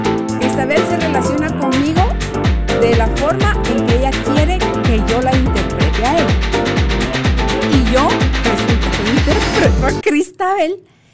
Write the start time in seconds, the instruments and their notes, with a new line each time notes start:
Already playing: riser
0.04 fingered electric bass A1, grand piano A3 C4 E4 G4 A4, clap, closed hi-hat
0.18 closed hi-hat
0.29 fingered electric bass A2, open hi-hat
0.42 fingered electric bass A2, grand piano A3 C4 E4 G4 A4, clap, closed hi-hat
0.53 fingered electric bass A1, closed hi-hat
0.76 fingered electric bass A2, grand piano G3 C4 E4 F4 A4, clap, open hi-hat
0.90 fingered electric bass A2, closed hi-hat
1.00 fingered electric bass F2, clap, closed hi-hat
1.13 grand piano G3 C4 E4 F4 A4, closed hi-hat
1.24 fingered electric bass F1, grand piano G3 C4 E4 F4 C5, open hi-hat
1.38 fingered electric bass F1, closed hi-hat
1.49 fingered electric bass F2, closed hi-hat
1.62 grand piano G3 C4 E4 F4 C5, closed hi-hat
1.73 fingered electric bass F1, clap, open hi-hat
1.86 fingered electric bass F1, closed hi-hat
1.96 fingered electric bass G2, grand piano G3 A#3 D4 F4 A4, kick, clap, closed hi-hat
2.10 closed hi-hat
2.21 fingered electric bass G1, clap, open hi-hat
2.34 fingered electric bass G1, grand piano G3 A#3 D4 F4 A4, closed hi-hat
2.45 fingered electric bass G2, kick, clap, closed hi-hat
2.68 fingered electric bass G1, grand piano G3 C4 D4 F4 A#4, clap, open hi-hat
2.82 fingered electric bass G1, closed hi-hat
2.93 kick, clap, closed hi-hat
3.06 grand piano G3 C4 D4 F4 A#4, closed hi-hat
3.17 fingered electric bass C3, clap, open hi-hat
3.30 fingered electric bass C3, closed hi-hat
3.41 fingered electric bass C2, kick, clap, closed hi-hat
3.54 grand piano A3 C4 E4 G4 A4, closed hi-hat
3.65 fingered electric bass A2, clap, open hi-hat
3.78 fingered electric bass A2, closed hi-hat
3.88 fingered electric bass A1, grand piano A3 C4 E4 G4 A4, kick, clap, closed hi-hat
4.02 closed hi-hat
4.13 fingered electric bass A2, clap, open hi-hat
4.26 fingered electric bass A2, grand piano A3 C4 E4 G4 A4, closed hi-hat
4.37 fingered electric bass A1, kick, clap, closed hi-hat
4.61 fingered electric bass A2, grand piano G3 C4 E4 F4 A4, clap, open hi-hat
4.74 fingered electric bass A2, closed hi-hat
4.85 fingered electric bass F2, kick, clap, closed hi-hat
4.98 grand piano G3 C4 E4 F4 A4, closed hi-hat
5.08 fingered electric bass F1, clap, open hi-hat
5.22 fingered electric bass F1, closed hi-hat
5.33 fingered electric bass F2, kick, clap, closed hi-hat
5.46 grand piano G3 C4 E4 F4 A4, kick, closed hi-hat
5.57 fingered electric bass F1, clap, open hi-hat
5.70 fingered electric bass F1, closed hi-hat
5.81 fingered electric bass G2, grand piano G3 A#3 D4 F4 A4, kick, clap, closed hi-hat
5.94 clap, closed hi-hat
6.05 fingered electric bass G1, clap, open hi-hat
6.18 fingered electric bass G1, grand piano G3 A#3 D4 F4 A4, clap, closed hi-hat
6.29 fingered electric bass G2, kick, clap, closed hi-hat
6.42 clap
6.53 fingered electric bass G1, grand piano G3 C4 D4 F4 A#4, clap, open hi-hat
6.66 fingered electric bass G1, clap, closed hi-hat
6.77 fingered electric bass C2, kick, clap, closed hi-hat
6.90 grand piano G3 C4 D4 F4 A#4, clap, closed hi-hat
7.01 fingered electric bass C3, clap, open hi-hat
7.14 fingered electric bass C3, clap, closed hi-hat
7.25 fingered electric bass C2, kick, clap, closed hi-hat
7.38 grand piano A3 C4 E4 G4 A4, clap, closed hi-hat
7.49 fingered electric bass A2, clap, open hi-hat
7.62 fingered electric bass A2, clap, closed hi-hat
7.73 fingered electric bass A1, grand piano A3 C4 E4 G4 A4, kick, clap, closed hi-hat
7.86 clap, closed hi-hat
7.97 fingered electric bass A2, clap, open hi-hat
8.10 fingered electric bass A2, grand piano A3 C4 E4 G4 A4, clap, closed hi-hat
8.21 fingered electric bass A1, kick, clap, closed hi-hat
8.34 clap
8.44 fingered electric bass A2, grand piano G3 C4 E4 F4 A4, clap, open hi-hat
8.58 fingered electric bass A2, clap, closed hi-hat
8.69 fingered electric bass F2, kick, clap, closed hi-hat, reverse cymbal
8.82 grand piano G3 C4 E4 F4 A4, muted fingered electric bass stroke, clap, closed hi-hat
8.93 fingered electric bass F1, clap, open hi-hat
9.06 fingered electric bass F1, clap, closed hi-hat
9.17 fingered electric bass F2, kick, clap, closed hi-hat
9.30 grand piano G3 C4 E4 F4 A4, kick, clap, closed hi-hat
9.41 fingered electric bass F1, clap, open hi-hat
9.54 fingered electric bass F1, clap, closed hi-hat
9.65 fingered electric bass G2, grand piano G3 A#3 D4 F4 A4, kick, closed hi-hat, crash, tambourine
9.78 closed hi-hat, tambourine, high conga
9.89 fingered electric bass G1, open hi-hat, tambourine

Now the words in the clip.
Cristabel se relaciona conmigo de la forma en que ella quiere que yo la interprete a ella. Y yo resulta que interpreto a Cristabel